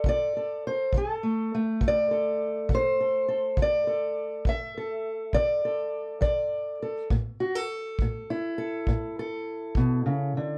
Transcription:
Already playing: F#4 A4
0.04 D3, kick
0.09 D5
0.37 A4
0.67 C5
0.93 D3, kick
0.97 A4
1.23 A3
1.55 A3
1.81 D3, kick
1.88 D5
2.11 A4
2.69 D3, kick
2.75 C5
3.01 A4
3.28 A4
3.57 D3, kick
3.62 D5
3.87 A4
4.45 D3 E5, kick
4.77 A4
5.33 D3 D5, kick
5.65 A4
6.21 D3 D5, kick
6.82 A4
7.10 A2, kick
7.40 F#4
7.55 A4
7.99 A2, kick
8.30 E4
8.58 A4
8.87 A2, kick
9.19 A4
9.75 B2, kick
10.06 C#3
10.37 D3

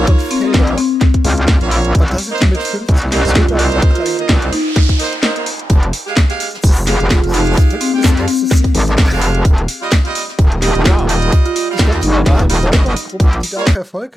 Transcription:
Already playing: A#3 F4 C#5
0.07 kick, closed hi-hat
0.20 closed hi-hat
0.31 C4, open hi-hat
0.44 A#3 C4 F4 D#5
0.54 A#1, kick, snare, closed hi-hat
0.67 A#3 F4 C#5, closed hi-hat
0.78 C4, open hi-hat
1.01 kick, snare, closed hi-hat
1.14 kick, closed hi-hat
1.24 C#2, open hi-hat
1.38 closed hi-hat
1.48 kick, snare, closed hi-hat
1.61 A#1 A#3 F4 C#5, closed hi-hat
1.71 open hi-hat
1.85 closed hi-hat
1.95 C2, kick, closed hi-hat
2.08 closed hi-hat
2.18 open hi-hat
2.31 A#3 D#4 C5
2.42 kick, snare, closed hi-hat
2.55 A#3 D#4 C5, closed hi-hat
2.65 open hi-hat
2.89 C2, kick, closed hi-hat
3.02 closed hi-hat
3.12 A#3 D#4 G4 C5, snare, open hi-hat
3.25 C2, closed hi-hat
3.35 F4, kick, snare, closed hi-hat
3.48 C2 F4, closed hi-hat
3.59 A#3 D#4 C5, open hi-hat
3.72 closed hi-hat
3.82 kick, closed hi-hat, noise sweep
3.95 F4, closed hi-hat
4.06 F4, open hi-hat
4.19 A#3 D#4 D#5, closed hi-hat
4.29 C2, kick, snare, closed hi-hat
4.42 A#3 D#4 C5, closed hi-hat
4.53 D#4, open hi-hat
4.76 kick, snare, closed hi-hat
4.89 kick, closed hi-hat
5.00 A#3 D#4 C5, open hi-hat
5.13 closed hi-hat
5.23 A#3 D#4 C5, snare, closed hi-hat
5.36 A#3 D#4 C5, closed hi-hat
5.46 open hi-hat
5.59 closed hi-hat
5.70 F1, kick, closed hi-hat
5.83 closed hi-hat
5.93 closed hi-hat, open hi-hat
6.06 G#3 G4 F5, snare
6.17 kick, snare, closed hi-hat
6.29 G#3 G4 F5, snare, closed hi-hat
6.40 snare, closed hi-hat, open hi-hat
6.54 snare
6.64 F1, kick, closed hi-hat
6.77 closed hi-hat
6.86 G#3 G4 G#4 F5, snare, closed hi-hat, open hi-hat
7.00 F1, closed hi-hat
7.10 F4, kick, snare, closed hi-hat
7.24 F1 F4, closed hi-hat
7.34 G#3 D#4 G4 F5, closed hi-hat, open hi-hat
7.47 closed hi-hat
7.57 kick, closed hi-hat
7.70 closed hi-hat
7.80 C4, closed hi-hat, open hi-hat
7.94 G#3 C4 G4 G5
8.04 F2, kick, snare, closed hi-hat
8.17 G#3 G4 F5, snare, closed hi-hat
8.28 C4, closed hi-hat, open hi-hat
8.51 kick, snare, closed hi-hat, open hi-hat
8.64 kick, closed hi-hat
8.74 G#1, closed hi-hat, open hi-hat
8.88 snare, closed hi-hat
8.98 kick, snare, closed hi-hat
9.11 F1 G#3 G4 F5, closed hi-hat
9.21 closed hi-hat, open hi-hat
9.35 closed hi-hat
9.45 D#1, kick, closed hi-hat
9.58 closed hi-hat
9.68 closed hi-hat, open hi-hat
9.82 G3 F4 D#5, snare
9.91 kick, snare, closed hi-hat
10.04 G3 F4 D#5, snare, closed hi-hat
10.15 snare, closed hi-hat, open hi-hat
10.28 snare
10.39 D#1, kick, closed hi-hat
10.52 closed hi-hat
10.62 G3 F4 G4 D#5, snare, closed hi-hat, open hi-hat
10.75 D#1, closed hi-hat
10.85 F4, kick, snare, closed hi-hat
10.99 D#1 F4, closed hi-hat
11.09 G3 F4 D#5, closed hi-hat, open hi-hat
11.22 closed hi-hat
11.32 kick, closed hi-hat
11.46 F4, closed hi-hat
11.56 F4, closed hi-hat, open hi-hat
11.69 G3 F4 F5
11.79 D#2, kick, snare, closed hi-hat
11.92 G3 F4 D#5, snare, closed hi-hat
12.02 G1 D#4, closed hi-hat, open hi-hat
12.26 D#1, kick, snare, closed hi-hat, open hi-hat
12.39 kick, closed hi-hat
12.49 D#1 G3 F4 D#5, closed hi-hat, open hi-hat
12.62 snare, closed hi-hat
12.72 G1 G3 F4 D#5, kick, snare, closed hi-hat
12.86 G3 F4 D#5, closed hi-hat
12.96 closed hi-hat, open hi-hat
13.10 closed hi-hat
13.20 A#1, kick, closed hi-hat
13.33 closed hi-hat
13.43 closed hi-hat, open hi-hat
13.56 A#3 F4 C#5, snare
13.67 kick, snare, closed hi-hat

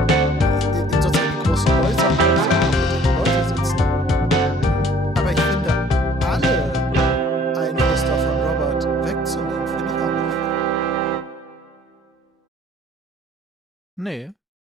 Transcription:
Already playing: D3 C4 F#4
0.09 D2 F#4 A4 C5 D5 F#5, snare, closed hi-hat
0.40 G1 G2 A#3 D4 G4 A#4 D5 G5, kick, closed hi-hat
0.61 closed hi-hat
0.92 D2 D4 G4 A#4 D5 A5, kick, closed hi-hat
1.13 A#4 D5 G5 A#5 D6, snare, closed hi-hat
1.30 muted fingered electric bass stroke, snare
1.45 G2 C6 E6, kick, closed hi-hat
1.57 A#5 D6
1.66 C2 C3 E3 G3 C4 E4 G4 C5 E5 G5, kick, snare, closed hi-hat
1.83 snare
1.98 G3 C4 E4 G4 C5 E5 A#5, snare, closed hi-hat
2.09 D2, snare
2.18 E2 G3 C4 E4 G4 C5 E5 G5, snare, closed hi-hat
2.36 snare
2.50 G2 E4 G4 C5 E5 G5, snare, closed hi-hat
2.61 C2, snare
2.72 F1 F3 C4 G4 C5 F5 G5, kick, closed hi-hat, crash
3.04 C2 G4 C5 F5 A#5, kick, closed hi-hat
3.25 A1 G4 C5 F5 C6 E6, snare, closed hi-hat
3.57 G1 A#5 D6, closed hi-hat
3.69 A5 C6
3.78 F#1 D3 F#4 A4 C5 D5 F#5, kick, closed hi-hat
4.09 A4 C5 D5 F#5, kick, closed hi-hat
4.21 A1
4.31 F#1 A4 C5 D5 F#5, snare, closed hi-hat
4.62 G1 G2 A#3 G4 A#4 D5 G5, kick, closed hi-hat
4.85 closed hi-hat
5.16 D2 G4 A#4 D5 A#5, kick, closed hi-hat
5.37 G4 A#4 D5 G5, snare, closed hi-hat
5.68 A#1 G4 A#4 D5 G5, kick, closed hi-hat
5.90 C2 C3 E3 C4 G4 C5 E5 G5, kick, closed hi-hat
6.21 G4 C5 E5 G5, kick, closed hi-hat
6.32 A#1
6.42 A#1 G4 C5 E5 G5, snare, closed hi-hat
6.74 B1 G4 C5 E5 G5, closed hi-hat
6.92 C2 E3 C4 G4 C5 E5, kick
6.96 G3 C4 G4 C5 E5 G5, snare
7.76 C2 E3 G3 C4 G4 C5 E5 G5, kick, crash
7.81 C5 E5

